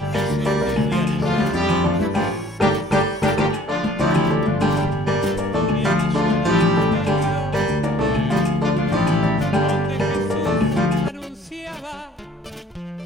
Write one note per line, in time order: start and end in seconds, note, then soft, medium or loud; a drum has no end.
0.00 0.24 G1 medium
0.14 0.31 G3 medium
0.14 0.40 A#3 medium
0.14 0.40 A#4 medium
0.14 0.40 D5 medium
0.14 high conga medium
0.14 low agogo loud
0.14 claves medium
0.14 maracas soft
0.29 0.58 D2 medium
0.29 high conga soft
0.29 maracas medium
0.45 0.70 G3 loud
0.45 0.58 A#3 medium
0.45 0.58 A#4 medium
0.45 0.58 D5 medium
0.45 high conga soft
0.45 low agogo medium
0.45 maracas medium
0.60 0.75 C2 medium
0.60 0.86 A#3 medium
0.60 0.86 A#4 medium
0.60 0.86 D5 medium
0.60 high conga soft
0.60 maracas soft
0.76 1.48 D2 loud
0.76 high conga medium
0.76 low agogo loud
0.76 claves medium
0.76 maracas soft
0.92 1.17 F3 medium
0.92 1.00 F3 medium
0.92 1.17 F4 medium
0.92 1.17 F5 medium
0.92 high conga medium
0.92 maracas medium
1.07 high conga soft
1.07 low agogo loud
1.07 claves medium
1.07 maracas medium
1.21 1.52 F3 loud
1.21 1.47 A3 medium
1.21 1.52 D4 medium
1.21 1.52 F4 loud
1.21 1.47 A4 medium
1.21 1.47 D5 medium
1.21 high conga soft
1.21 maracas soft
1.38 1.55 G3 medium
1.38 high conga loud
1.38 low agogo medium
1.38 maracas soft
1.54 1.96 F2 loud
1.54 1.79 F3 medium
1.54 1.82 G3 loud
1.54 1.79 D4 medium
1.54 1.83 E4 medium
1.54 1.82 G4 loud
1.54 1.79 D5 medium
1.54 high conga soft
1.54 maracas medium
1.69 1.94 F3 loud
1.69 high conga soft
1.69 low conga medium
1.69 low agogo loud
1.69 claves medium
1.69 maracas medium
1.84 2.00 F3 medium
1.84 2.09 A3 medium
1.84 2.00 D4 medium
1.84 2.00 F4 loud
1.84 2.09 A4 medium
1.84 2.09 D5 medium
1.84 high conga soft
1.84 low conga medium
1.84 low agogo medium
1.84 maracas soft
2.00 2.28 G2 loud
2.00 2.06 E3 medium
2.00 2.07 A3 medium
2.00 2.06 E4 loud
2.00 high conga medium
2.00 maracas soft
2.14 2.30 D3 medium
2.14 2.40 F3 medium
2.14 2.27 G3 medium
2.14 2.29 A#3 medium
2.14 2.30 D4 medium
2.14 2.27 G4 medium
2.14 2.27 G5 loud
2.14 high conga medium
2.14 low agogo loud
2.14 claves medium
2.14 maracas medium
2.60 2.72 G1 medium
2.60 2.78 G3 medium
2.60 2.69 G3 medium
2.60 2.69 A#3 loud
2.60 2.69 D4 loud
2.60 2.70 G4 loud
2.60 2.69 G4 loud
2.60 2.70 A4 loud
2.60 2.70 A#4 loud
2.60 high conga loud
2.60 high timbale loud
2.60 claves loud
2.60 maracas loud
2.91 3.03 G1 loud
2.91 3.16 G3 medium
2.91 3.00 G3 medium
2.91 3.00 A#3 medium
2.91 3.00 D4 loud
2.91 3.01 G4 loud
2.91 3.00 G4 loud
2.91 3.01 A4 loud
2.91 3.01 A#4 loud
2.91 high conga loud
2.91 high timbale loud
2.91 claves loud
2.91 maracas loud
3.22 3.33 G1 loud
3.22 3.31 G3 medium
3.22 3.31 A#3 loud
3.22 3.31 D4 medium
3.22 3.32 G4 medium
3.22 3.31 G4 medium
3.22 3.32 A4 loud
3.22 3.32 A#4 medium
3.22 high conga loud
3.22 high timbale medium
3.22 claves loud
3.22 maracas loud
3.37 3.49 G1 medium
3.37 3.46 F3 medium
3.37 3.46 G3 medium
3.37 3.46 A#3 medium
3.37 3.46 D4 loud
3.37 3.47 G4 medium
3.37 3.46 G4 loud
3.37 3.47 A4 medium
3.37 3.48 A#4 loud
3.37 high conga loud
3.37 high timbale loud
3.37 claves loud
3.37 maracas medium
3.53 high conga soft
3.53 low agogo loud
3.53 claves medium
3.53 maracas medium
3.68 3.85 D3 medium
3.68 3.98 F3 medium
3.68 3.93 A3 medium
3.68 3.98 D4 medium
3.68 3.98 F4 loud
3.68 3.93 A4 medium
3.68 3.94 D5 medium
3.68 high conga soft
3.68 maracas soft
3.84 high conga loud
3.84 low agogo medium
3.84 maracas soft
3.99 4.42 D2 medium
3.99 4.25 F3 medium
3.99 4.35 F3 medium
3.99 4.43 G3 loud
3.99 4.25 D4 medium
3.99 4.44 E4 loud
3.99 4.43 G4 loud
3.99 4.25 D5 medium
3.99 high conga soft
3.99 maracas medium
4.14 high conga soft
4.14 low conga medium
4.14 low agogo loud
4.14 claves medium
4.14 maracas medium
4.30 4.55 A3 medium
4.30 4.55 A4 medium
4.30 4.56 D5 medium
4.30 high conga soft
4.30 low conga medium
4.30 low agogo medium
4.30 maracas soft
4.45 5.17 G1 loud
4.45 4.61 F3 medium
4.45 4.61 D4 medium
4.45 4.61 F4 medium
4.45 high conga medium
4.45 maracas soft
4.61 4.85 D3 medium
4.61 4.92 D3 medium
4.61 4.74 G3 medium
4.61 4.92 A#3 medium
4.61 4.92 D4 medium
4.61 4.74 G4 medium
4.61 4.74 G5 medium
4.61 high conga medium
4.61 low agogo loud
4.61 claves medium
4.61 maracas medium
4.76 5.01 G3 medium
4.76 5.02 G4 medium
4.76 5.02 G5 medium
4.76 maracas medium
4.92 high conga soft
4.92 low agogo medium
4.92 maracas soft
5.06 5.31 G3 medium
5.06 5.33 A#3 medium
5.06 5.33 A#4 medium
5.06 5.33 D5 medium
5.06 high conga medium
5.06 low agogo loud
5.06 claves medium
5.06 maracas soft
5.22 5.51 G2 medium
5.22 high conga soft
5.22 maracas medium
5.37 5.50 A#3 medium
5.37 5.51 A#4 medium
5.37 5.51 D5 medium
5.37 high conga soft
5.37 low agogo medium
5.37 maracas medium
5.53 5.67 E2 medium
5.53 5.79 A#2 medium
5.53 5.70 A3 medium
5.53 5.79 A4 medium
5.53 5.79 D5 medium
5.53 high conga soft
5.53 maracas soft
5.68 6.40 D2 loud
5.68 high conga medium
5.68 low agogo loud
5.68 claves medium
5.68 maracas soft
5.84 6.10 F3 loud
5.84 5.93 G3 medium
5.84 6.10 F4 loud
5.84 6.10 F5 loud
5.84 high conga loud
5.84 maracas medium
5.99 high conga soft
5.99 low agogo loud
5.99 claves medium
5.99 maracas medium
6.14 6.30 D3 medium
6.14 6.44 F3 loud
6.14 6.40 A3 medium
6.14 6.44 D4 medium
6.14 6.44 F4 loud
6.14 6.40 A4 medium
6.14 6.40 D5 medium
6.14 high conga soft
6.14 maracas soft
6.30 high conga medium
6.30 low agogo medium
6.30 maracas soft
6.45 6.88 A1 loud
6.45 6.80 F3 medium
6.45 6.71 F3 medium
6.45 6.90 G3 loud
6.45 6.71 D4 medium
6.45 6.89 E4 medium
6.45 6.90 G4 loud
6.45 6.72 D5 medium
6.45 high conga soft
6.45 maracas medium
6.60 high conga soft
6.60 low conga medium
6.60 low agogo loud
6.60 claves medium
6.60 maracas medium
6.75 7.02 A3 medium
6.75 7.02 A4 medium
6.75 7.02 D5 medium
6.75 high conga soft
6.75 low conga medium
6.75 low agogo medium
6.75 maracas soft
6.91 7.63 G1 loud
6.91 7.01 F3 medium
6.91 7.01 D4 medium
6.91 7.01 F4 medium
6.91 high conga medium
6.91 low timbale medium
6.91 maracas soft
7.06 7.31 D3 medium
7.06 7.37 D3 medium
7.06 7.20 G3 medium
7.06 7.37 A#3 medium
7.06 7.37 D4 medium
7.06 7.20 G4 medium
7.06 7.20 G5 loud
7.06 high conga medium
7.06 low agogo loud
7.06 claves medium
7.06 maracas medium
7.22 7.48 G3 medium
7.22 7.48 G4 medium
7.22 7.48 G5 medium
7.22 high conga soft
7.22 maracas medium
7.37 high conga soft
7.37 low agogo medium
7.37 maracas soft
7.52 7.78 G3 medium
7.52 7.79 A#3 medium
7.52 7.79 A#4 medium
7.52 7.79 D5 medium
7.52 high conga medium
7.52 low agogo loud
7.52 claves medium
7.52 maracas soft
7.68 7.97 D2 medium
7.68 high conga soft
7.68 maracas medium
7.83 7.96 A#3 medium
7.83 7.96 A#4 medium
7.83 7.97 D5 medium
7.83 high conga soft
7.83 high timbale medium
7.83 low agogo loud
7.83 maracas medium
7.99 8.13 C2 medium
7.99 8.24 A#2 medium
7.99 8.16 A3 medium
7.99 8.24 A4 medium
7.99 8.24 D5 medium
7.99 high conga soft
7.99 high timbale loud
7.99 maracas soft
8.14 8.86 D2 medium
8.14 high conga medium
8.14 low agogo loud
8.14 claves medium
8.14 maracas soft
8.30 8.55 F3 medium
8.30 8.39 G3 medium
8.30 8.55 F4 medium
8.30 8.55 F5 medium
8.30 high conga medium
8.30 low timbale medium
8.30 maracas medium
8.45 low agogo loud
8.45 claves medium
8.45 maracas medium
8.61 8.77 D3 medium
8.61 8.69 F3 medium
8.61 8.86 A3 medium
8.61 8.70 D4 medium
8.61 8.69 F4 loud
8.61 8.86 A4 medium
8.61 8.87 D5 medium
8.61 high conga soft
8.61 maracas soft
8.77 8.91 F3 medium
8.77 8.91 D4 medium
8.77 8.91 F4 loud
8.77 high conga loud
8.77 low agogo medium
8.77 maracas soft
8.92 9.34 A1 loud
8.92 9.17 F3 medium
8.92 9.28 F3 medium
8.92 9.38 G3 loud
8.92 9.17 D4 medium
8.92 9.39 E4 loud
8.92 9.38 G4 loud
8.92 9.17 D5 medium
8.92 high conga soft
8.92 maracas medium
9.07 high conga soft
9.07 low conga medium
9.07 low agogo loud
9.07 claves medium
9.07 maracas medium
9.22 9.48 A3 medium
9.22 9.48 A4 medium
9.22 9.48 D5 medium
9.22 high conga soft
9.22 low conga medium
9.22 low agogo medium
9.22 maracas soft
9.37 10.09 G1 loud
9.37 9.53 F3 medium
9.37 9.53 D4 medium
9.37 9.53 F4 loud
9.37 high conga medium
9.37 low timbale medium
9.37 maracas soft
9.53 9.78 D3 medium
9.53 9.85 D3 medium
9.53 9.65 G3 medium
9.53 9.85 A#3 medium
9.53 9.85 D4 medium
9.53 9.66 G4 loud
9.53 9.66 G5 medium
9.53 high conga medium
9.53 low agogo loud
9.53 claves medium
9.53 maracas medium
9.69 9.94 G3 medium
9.69 9.94 G4 medium
9.69 9.94 G5 medium
9.69 high conga soft
9.69 maracas medium
9.84 high conga soft
9.84 low agogo medium
9.84 maracas soft
9.99 10.24 G3 medium
9.99 10.25 A#3 medium
9.99 10.25 A#4 medium
9.99 10.25 D5 medium
9.99 high conga medium
9.99 low agogo loud
9.99 claves medium
9.99 maracas soft
10.14 10.43 G2 loud
10.14 high conga soft
10.14 maracas medium
10.30 10.42 A#3 medium
10.30 10.43 A#4 medium
10.30 10.43 D5 medium
10.30 high conga soft
10.30 low agogo medium
10.30 maracas medium
10.45 10.59 E2 medium
10.45 10.70 A#2 medium
10.45 10.62 A3 medium
10.45 10.70 A4 medium
10.45 10.71 D5 medium
10.45 high conga soft
10.45 maracas soft
10.61 11.08 D2 loud
10.61 high conga medium
10.61 low timbale medium
10.61 low agogo loud
10.61 claves medium
10.61 maracas soft
10.76 11.01 F3 loud
10.76 10.85 G3 medium
10.76 11.01 F4 loud
10.76 11.01 F5 medium
10.76 high conga medium
10.76 maracas medium
10.91 high conga soft
10.91 low agogo loud
10.91 claves medium
10.91 maracas medium